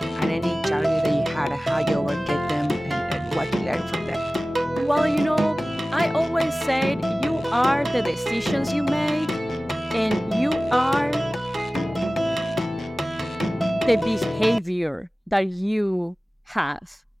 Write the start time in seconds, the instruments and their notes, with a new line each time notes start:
0.01 picked electric bass E2, nylon-string guitar A3 C4 E4, cuban tres A4, high bongo, high conga, low conga, high timbale
0.22 nylon-string guitar E3 A3 C4 E4, high bongo, low bongo, high conga, high timbale, low timbale, short guiro
0.33 picked electric bass F1
0.42 nylon-string guitar A3 C4 E4, cuban tres E4, high conga, short guiro
0.63 picked electric bass E1, nylon-string guitar B2 E3 G3 B3 E4, cuban tres G4, high bongo, high conga, high timbale, long guiro
0.84 nylon-string guitar G3 B3 E4, cuban tres E5, high bongo, high conga
0.95 picked electric bass E1
1.05 nylon-string guitar B2 E3 G3 B3 E4, high bongo, high conga, high timbale, low timbale, short guiro
1.26 cuban tres B4, high bongo, high conga, high timbale, short guiro
1.36 picked electric bass E1
1.46 muted nylon-string guitar stroke, high bongo, high conga, long guiro
1.66 picked electric bass B1, nylon-string guitar G3 B3 E4, cuban tres E5, high conga, high timbale
1.87 nylon-string guitar B2 E3 G3 B3 E4, high bongo, low bongo, high conga, high timbale, low timbale, short guiro
1.98 picked electric bass E1
2.08 nylon-string guitar G3 B3 E4, cuban tres C5, high bongo, high conga, short guiro
2.28 picked electric bass F1, nylon-string guitar C3 F3 A3 C4 F4, cuban tres F4, high bongo, high conga, long guiro
2.49 nylon-string guitar A3 C4 F4, high bongo, high conga, high timbale
2.60 picked electric bass F1
2.70 nylon-string guitar C3 F3 A3 C4 F4, cuban tres A4, high bongo, high conga, high timbale, low timbale, short guiro
2.91 cuban tres F4, high bongo, high conga, short guiro
3.00 picked electric bass F1
3.11 muted nylon-string guitar stroke, high bongo, high conga, low conga, high timbale, long guiro
3.31 picked electric bass C2, nylon-string guitar A3 C4 F4, cuban tres A4, high bongo, high conga, high timbale
3.52 nylon-string guitar C3 F3 A3 C4 F4, high bongo, low bongo, high conga, high timbale, low timbale, short guiro
3.63 picked electric bass F1
3.73 nylon-string guitar A3 C4 F4, cuban tres E4, high conga, short guiro
3.93 picked electric bass E1, nylon-string guitar B2 E3 G#3 B3 E4, cuban tres G#4, high bongo, high conga, high timbale, long guiro
4.14 nylon-string guitar G#3 B3 E4, cuban tres E5, high bongo, high conga
4.25 picked electric bass E1
4.34 nylon-string guitar B2 E3 G#3 B3 E4, high bongo, high conga, high timbale, low timbale, short guiro
4.55 cuban tres B4, high bongo, high conga, high timbale, short guiro
4.66 picked electric bass E1
4.76 muted nylon-string guitar stroke, high bongo, high conga, high timbale, long guiro
4.96 picked electric bass D1, nylon-string guitar G#3 B3 E4, cuban tres E5, high bongo, high conga, high timbale
5.17 picked electric bass E1, nylon-string guitar B2 E3 G#3 B3 E4, high conga, low timbale, short guiro
5.37 picked electric bass G#1, nylon-string guitar G#3 B3 E4, cuban tres B4, low bongo, low conga, low timbale, short guiro
5.58 picked electric bass A1, nylon-string guitar C3 E3 B3 C4 E4, cuban tres E4, high bongo, long guiro
5.79 picked electric bass A1, nylon-string guitar B3 C4 E4, high bongo, high conga, high timbale
5.99 nylon-string guitar C3 E3 B3 C4 E4, cuban tres A4, high bongo, high conga, high timbale, low timbale, short guiro
6.20 picked electric bass E2, high bongo, high conga, short guiro
6.40 cuban tres E4, muted nylon-string guitar stroke, high bongo, high conga, low conga, high timbale, long guiro
6.61 nylon-string guitar B3 C4 E4, cuban tres A4, high bongo, high timbale
6.81 picked electric bass A1, nylon-string guitar C3 E3 B3 C4 E4, high bongo, low bongo, high conga, high timbale, low timbale, short guiro
7.02 nylon-string guitar B3 C4 E4, cuban tres E5, high conga, short guiro
7.22 picked electric bass E1, nylon-string guitar B2 D3 G#3 B3 E4, high bongo, high conga, high timbale, long guiro
7.43 picked electric bass E1, nylon-string guitar G#3 B3 E4, cuban tres B4, high bongo, high conga
7.64 nylon-string guitar B2 D3 G#3 B3 E4, high bongo, high conga, high timbale, low timbale, short guiro
7.84 picked electric bass B1, cuban tres E4, high bongo, high conga, high timbale, short guiro
8.05 cuban tres B4, muted nylon-string guitar stroke, high bongo, high conga, long guiro
8.26 nylon-string guitar G#3 B3 E4, cuban tres G#4, high conga, high timbale
8.46 picked electric bass G#1, nylon-string guitar B2 D3 G#3 B3 E4, high bongo, low bongo, high conga, high timbale, low timbale, short guiro
8.67 nylon-string guitar G#3 B3 E4, cuban tres E5, high bongo, high conga, short guiro
8.87 picked electric bass A1, nylon-string guitar C3 E3 B3 C4 E4, cuban tres E4, high bongo, high conga, long guiro
9.08 picked electric bass A1, nylon-string guitar B3 C4 E4, high bongo, high conga, high timbale
9.29 nylon-string guitar C3 E3 B3 C4 E4, cuban tres A4, high bongo, high conga, high timbale, low timbale, short guiro
9.49 picked electric bass E2, high bongo, high conga, short guiro
9.69 cuban tres E4, muted nylon-string guitar stroke, high bongo, high conga, low conga, high timbale, long guiro
9.90 nylon-string guitar B3 C4 E4, cuban tres A4, high bongo, high conga, high timbale
10.10 picked electric bass A1, nylon-string guitar C3 E3 B3 C4 E4, high bongo, low bongo, high conga, high timbale, low timbale, short guiro
10.30 nylon-string guitar B3 C4 E4, cuban tres E5, high conga, short guiro
10.51 picked electric bass E1, nylon-string guitar B2 D3 G#3 B3 E4, high bongo, high conga, high timbale, long guiro
10.72 picked electric bass E1, nylon-string guitar G#3 B3 E4, cuban tres B4, high bongo, high conga
10.92 nylon-string guitar B2 D3 G#3 B3 E4, high bongo, high conga, high timbale, low timbale, short guiro
11.13 picked electric bass B1, cuban tres E4, high bongo, high conga, high timbale, short guiro
11.33 cuban tres B4, muted nylon-string guitar stroke, high bongo, high conga, long guiro
11.54 nylon-string guitar G#3 B3 E4, cuban tres G#4, high conga, high timbale
11.74 picked electric bass E1, nylon-string guitar B2 D3 G#3 B3 E4, high bongo, low bongo, high conga, high timbale, short guiro
11.95 nylon-string guitar G#3 B3 E4, cuban tres E5, high bongo, high conga, short guiro
12.02 low timbale
12.16 picked electric bass A1, nylon-string guitar C3 E3 B3 C4 E4, cuban tres E4, high bongo, high conga, long guiro
12.36 picked electric bass A1, nylon-string guitar B3 C4, high bongo, high conga, high timbale
12.57 nylon-string guitar C3 E3 B3 C4 E4, cuban tres A4, high bongo, high conga, high timbale, low timbale, short guiro
12.78 picked electric bass E2, high bongo, high conga, short guiro
12.99 cuban tres E4, muted nylon-string guitar stroke, high bongo, high conga, low conga, high timbale, long guiro
13.19 nylon-string guitar B3 C4 E4, cuban tres A4, high bongo, high conga, low conga, high timbale
13.40 picked electric bass A1, nylon-string guitar C3 E3 B3 C4 E4, high bongo, low bongo, high conga, high timbale, low timbale, short guiro
13.60 nylon-string guitar B3 C4 E4, cuban tres E5, high conga, short guiro
13.80 picked electric bass E1, nylon-string guitar B2 D3 G#3 B3 E4, high bongo, high timbale, long guiro
14.01 picked electric bass E1, nylon-string guitar G#3 B3 E4, cuban tres B4, high bongo, high conga
14.22 nylon-string guitar B2 D3 G#3 B3 E4, high bongo, high conga, high timbale, low timbale, short guiro
14.43 picked electric bass B1, cuban tres E4, high bongo, high conga, high timbale, short guiro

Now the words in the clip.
and any challenges that you had and how you overcame them and, and what you learned from them? Well, you know, I always said you are the decisions you make and you are the behavior that you have,